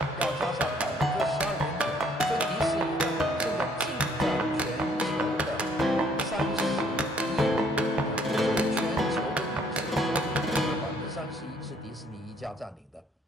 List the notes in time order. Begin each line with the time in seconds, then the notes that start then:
Already playing: C3
0.01 cajon bass, clap
0.21 C5, clap
0.41 B4, clap
0.61 B2 D#5, cajon bass, cajon slap, clap
0.80 C3 E5, clap
1.00 D3 F#5, cajon bass, clap
1.20 E5, cajon slap, clap
1.40 D5, cajon slap, clap
1.60 C#5, cajon bass, clap
1.80 D5, clap
2.00 E5, clap
2.20 F#3 F#5, cajon slap, clap
2.40 D#5, clap
2.60 E3 E5, cajon bass, cajon slap, clap
2.80 G4, cajon slap, clap
3.00 D#3 B4, cajon slap, clap
3.20 C3 D#5, cajon bass, cajon slap, clap
3.40 B2, clap
3.60 cajon slap, clap
3.81 B4, clap
4.00 D#4, cajon bass, clap
4.20 B2 D#3 F#3 B3 D#4 B4, cajon bass, cajon slap, clap
4.40 F#3 B3 D#4 B4, clap
4.60 muted nylon-string guitar stroke, cajon slap, clap
4.79 F#3 B3 D#4 B4, cajon bass, cajon slap, clap
5.00 B2 D#3 F#3 B3 D#4 B4, clap
5.20 F#3 B3 D#4 B4, clap
5.39 muted nylon-string guitar stroke, cajon bass, cajon slap, clap
5.60 F#3 B3 D#4 B4, clap
5.79 C3 E3 G3 C4 E4 C5, cajon bass, cajon slap, clap
6.00 G3 C4 E4 C5, clap
6.19 muted nylon-string guitar stroke, cajon slap, clap
6.39 G3 C4 E4 C5, cajon bass, clap
6.59 C3 E3 G3 C4 E4 C5, clap
6.79 G3 C4 E4 C5, clap
6.99 muted nylon-string guitar stroke, cajon bass, cajon slap, clap
7.18 G3 C4 E4 C5, clap
7.38 A2 E3 A3 C4 E4 A4, cajon bass, clap
7.58 A3 C4 E4 A4, cajon slap, clap
7.78 A3 C4 E4 A4, cajon slap, clap
7.98 cajon bass, clap
8.18 muted nylon-string guitar stroke, clap
8.24 E3 A3 C4 E4 A4
8.28 E3 A3 C4 E4 A4
8.33 E3 A3 C4 E4 A4
8.37 A2 E3 A3 C4 E4 A4, clap
8.57 A3 C4 E4 A4, cajon bass, cajon slap, clap
8.77 A3 C4 E4 A4, clap
8.97 B2 E3 F#3 B3 F#4 B4, cajon bass, cajon slap, clap
9.17 F#3 B3 F#4 B4, cajon slap, clap
9.37 F#3 B3 F#4 B4, cajon slap, clap
9.56 cajon bass, cajon slap, clap
9.76 muted nylon-string guitar stroke, cajon slap, clap
9.87 E3 F#3 B3 F#4 B4
9.91 E3 F#3 B3 F#4 B4
9.96 B2 E3 F#3 B3 F#4 B4, cajon bass, clap
10.15 F#3 B3 F#4 B4, cajon bass, clap
10.35 F#3 B3 F#4 B4, cajon bass, clap
10.42 D#3 F#3 B3 D#4 B4
10.47 D#3 F#3 B3 D#4 B4
10.51 D#3 F#3 B3 D#4 B4
10.56 B2 D#3 F#3 B3 D#4 B4, cajon bass, clap